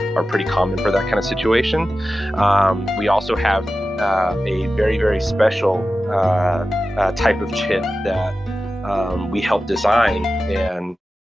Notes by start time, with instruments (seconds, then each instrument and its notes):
Already playing: upright bass A1, steel-string acoustic guitar D3 C4 F#4
0.00 resonator guitar played with a steel bar A#4
0.32 resonator guitar played with a steel bar G4
0.45 upright bass G1, steel-string acoustic guitar G2 F4, resonator guitar played with a steel bar A#4
0.77 steel-string acoustic guitar B3, resonator guitar played with a steel bar D5
0.94 steel-string acoustic guitar B2, resonator guitar played with a steel bar B4
1.24 steel-string acoustic guitar C3
1.43 upright bass D2, steel-string acoustic guitar D3 A4
1.72 steel-string acoustic guitar C4
1.89 steel-string acoustic guitar D3
2.19 steel-string acoustic guitar F#4
2.36 upright bass G1, steel-string acoustic guitar G2 G3 B3 F4
2.68 steel-string acoustic guitar B3
2.86 steel-string acoustic guitar G2, resonator guitar played with a steel bar F5
3.06 resonator guitar played with a steel bar D5
3.16 steel-string acoustic guitar F4
3.34 upright bass D2, steel-string acoustic guitar G2 B3, resonator guitar played with a steel bar A#4
3.66 steel-string acoustic guitar F4, resonator guitar played with a steel bar D5
3.82 steel-string acoustic guitar G2
3.98 resonator guitar played with a steel bar D5
4.30 upright bass C2, steel-string acoustic guitar C3 A#4
4.61 steel-string acoustic guitar A#3
4.79 steel-string acoustic guitar C3
5.08 steel-string acoustic guitar E4
5.26 upright bass G2, steel-string acoustic guitar C3 A#3
5.55 steel-string acoustic guitar A#4
5.74 steel-string acoustic guitar A#2
6.03 steel-string acoustic guitar A2
6.23 upright bass G1, steel-string acoustic guitar G2 G3 B3 F4
6.52 steel-string acoustic guitar B3
6.71 steel-string acoustic guitar G2, resonator guitar played with a steel bar F5
6.88 resonator guitar played with a steel bar D5
7.02 steel-string acoustic guitar F4
7.19 upright bass D2, steel-string acoustic guitar G2 B3, resonator guitar played with a steel bar A#4
7.51 steel-string acoustic guitar F4, resonator guitar played with a steel bar D5
7.68 steel-string acoustic guitar G2
7.83 resonator guitar played with a steel bar G5
8.14 upright bass G1, steel-string acoustic guitar G2 B4
8.46 steel-string acoustic guitar B3
8.64 steel-string acoustic guitar G2
8.95 steel-string acoustic guitar F4
9.10 upright bass D2, steel-string acoustic guitar G2 B3
9.44 steel-string acoustic guitar B4
9.61 steel-string acoustic guitar G2
9.76 resonator guitar played with a steel bar A#5
9.92 resonator guitar played with a steel bar G5
10.07 upright bass D2, steel-string acoustic guitar D3 A4, resonator guitar played with a steel bar A#5
10.24 resonator guitar played with a steel bar F5
10.38 steel-string acoustic guitar C4, resonator guitar played with a steel bar D5
10.56 steel-string acoustic guitar D3, resonator guitar played with a steel bar C5